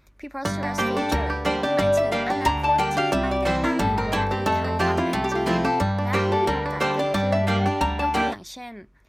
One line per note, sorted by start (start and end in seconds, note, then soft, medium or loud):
0.45 0.96 G1 medium
0.45 1.09 G2 medium
0.45 1.11 G3 medium
0.63 0.97 D4 medium
0.78 0.96 G3 medium
0.78 0.88 A#3 medium
0.78 0.96 A#3 medium
0.78 0.96 D4 medium
0.78 0.88 G4 medium
0.78 1.29 G4 medium
0.78 0.95 G4 medium
0.78 0.96 C5 medium
0.78 0.88 D5 medium
0.78 0.88 G5 loud
0.96 1.42 D4 medium
0.96 1.12 D4 medium
0.96 1.11 G4 medium
0.96 1.11 A4 medium
1.12 1.63 D2 medium
1.12 1.76 D3 medium
1.12 1.78 G3 medium
1.12 1.30 A#4 medium
1.30 1.63 G4 medium
1.30 1.45 B4 medium
1.45 1.63 G3 medium
1.45 1.55 A#3 medium
1.45 1.63 A#3 medium
1.45 1.93 D4 medium
1.45 1.63 D4 medium
1.45 1.55 G4 medium
1.45 1.63 G4 medium
1.45 1.63 C5 medium
1.45 1.55 D5 medium
1.45 1.55 G5 medium
1.63 1.79 D4 soft
1.63 2.96 G4 medium
1.63 1.78 G4 medium
1.63 1.78 D5 medium
1.79 2.30 G1 medium
1.79 2.43 G2 medium
1.79 2.12 G3 medium
1.79 1.96 D5 medium
1.97 2.12 E5 medium
2.12 2.30 G3 medium
2.12 2.60 G3 medium
2.12 2.22 A#3 medium
2.12 2.30 A#3 medium
2.12 2.30 D4 medium
2.12 2.22 G4 medium
2.12 2.29 G4 medium
2.12 2.22 D5 medium
2.12 2.30 F5 medium
2.12 2.22 G5 medium
2.30 2.44 D4 medium
2.30 2.45 D4 soft
2.30 2.45 G4 medium
2.30 2.45 G5 medium
2.45 2.96 D2 medium
2.45 3.09 D3 medium
2.45 2.77 D4 medium
2.45 2.63 A#5 loud
2.63 3.09 D3 soft
2.63 2.79 A5 medium
2.78 2.96 G3 medium
2.78 2.88 A#3 medium
2.78 2.97 A#3 medium
2.78 3.12 D4 medium
2.78 2.97 D4 medium
2.78 2.89 G4 medium
2.78 2.95 G4 medium
2.78 2.89 D5 medium
2.78 2.97 G5 medium
2.78 2.89 G5 loud
2.97 3.12 D4 soft
2.97 3.12 G4 medium
2.97 3.12 F5 loud
3.12 3.63 C2 medium
3.12 3.76 C3 medium
3.12 3.44 G3 medium
3.12 3.30 E5 medium
3.31 3.46 D5 medium
3.45 3.63 E3 medium
3.45 3.78 G3 medium
3.45 3.63 G3 soft
3.45 3.56 C4 medium
3.45 3.64 C4 medium
3.45 3.56 E4 medium
3.45 3.63 E4 medium
3.45 3.56 C5 loud
3.45 3.64 C5 medium
3.45 3.56 G5 medium
3.64 3.79 C4 soft
3.64 4.10 E4 medium
3.64 3.79 E4 medium
3.64 3.79 A#4 medium
3.79 4.30 G1 medium
3.79 4.11 A2 medium
3.79 4.27 G3 medium
3.79 3.97 A4 medium
3.98 4.30 C4 soft
3.98 4.12 A#4 loud
4.12 4.45 G2 medium
4.12 4.46 E3 medium
4.12 4.22 C4 medium
4.12 4.23 E4 medium
4.12 4.31 A4 medium
4.12 4.23 C5 medium
4.12 4.23 G5 medium
4.31 4.46 C4 medium
4.31 4.46 G4 medium
4.46 5.10 F2 medium
4.46 4.97 F2 medium
4.46 4.94 A3 medium
4.46 4.78 A4 medium
4.64 5.10 C4 medium
4.79 4.97 F3 medium
4.79 4.97 A3 medium
4.79 4.89 C4 medium
4.79 4.97 C4 medium
4.79 4.90 F4 medium
4.79 4.96 F4 medium
4.79 4.97 G4 medium
4.79 5.28 G4 medium
4.79 4.90 C5 medium
4.79 4.90 A5 medium
4.97 5.13 C4 soft
4.97 5.12 E4 medium
4.97 5.12 F4 medium
4.97 5.44 F4 medium
5.13 5.64 C2 medium
5.13 5.77 C3 medium
5.13 5.61 A3 medium
5.13 5.24 F4 medium
5.24 5.35 G4 medium
5.32 5.46 F4 medium
5.32 5.64 G4 medium
5.46 5.64 F3 medium
5.46 5.64 A3 medium
5.46 5.56 C4 medium
5.46 5.80 C4 medium
5.46 5.65 C4 medium
5.46 5.64 E4 medium
5.46 5.56 F4 medium
5.46 5.63 F4 medium
5.46 5.57 C5 medium
5.46 5.57 A5 medium
5.64 5.80 C4 soft
5.64 5.79 F4 medium
5.64 5.80 G4 medium
5.64 5.79 A4 medium
5.80 6.44 G2 medium
5.80 6.31 G2 medium
5.80 6.13 G3 medium
5.98 6.32 D4 soft
6.13 6.45 G3 soft
6.13 6.47 G3 medium
6.13 6.23 A#3 medium
6.13 6.46 A#3 medium
6.13 6.46 D4 medium
6.13 6.23 G4 medium
6.13 6.46 G4 medium
6.13 6.32 C5 medium
6.13 6.24 D5 medium
6.13 6.24 G5 medium
6.32 6.64 D4 medium
6.32 6.47 A4 medium
6.47 6.98 D2 medium
6.47 7.11 D3 medium
6.47 7.14 G3 medium
6.47 6.66 A#4 medium
6.66 6.98 D4 medium
6.66 6.80 B4 medium
6.80 7.29 D3 medium
6.80 6.98 G3 medium
6.80 6.90 A#3 medium
6.80 6.99 A#3 medium
6.80 6.99 D4 medium
6.80 6.91 G4 loud
6.80 6.98 G4 medium
6.80 6.99 C5 medium
6.80 6.91 D5 medium
6.80 6.91 G5 medium
6.99 7.31 D4 medium
6.99 7.14 D4 soft
6.99 7.14 G4 medium
6.99 7.13 D5 medium
7.14 7.65 G2 medium
7.14 7.78 G2 medium
7.14 7.47 G3 medium
7.14 7.32 D5 medium
7.32 7.64 D4 medium
7.32 7.47 E5 loud
7.47 7.80 G3 medium
7.47 7.65 G3 medium
7.47 7.57 A#3 medium
7.47 7.66 A#3 medium
7.47 7.66 D4 medium
7.47 7.57 G4 medium
7.47 7.65 G4 medium
7.47 7.58 D5 medium
7.47 7.66 F5 medium
7.47 7.58 G5 loud
7.66 7.98 D4 medium
7.66 7.81 D4 soft
7.66 7.81 G4 medium
7.66 7.81 G5 medium
7.81 8.32 D2 medium
7.81 8.35 D3 medium
7.81 8.29 G3 medium
7.81 7.99 A#5 medium
7.99 8.32 D4 medium
7.99 8.14 A5 medium
8.14 8.35 D3 medium
8.14 8.32 G3 medium
8.14 8.24 A#3 medium
8.14 8.32 A#3 medium
8.14 8.32 D4 medium
8.14 8.24 G4 medium
8.14 8.31 G4 medium
8.14 8.24 D5 medium
8.14 8.32 G5 medium
8.14 8.25 G5 medium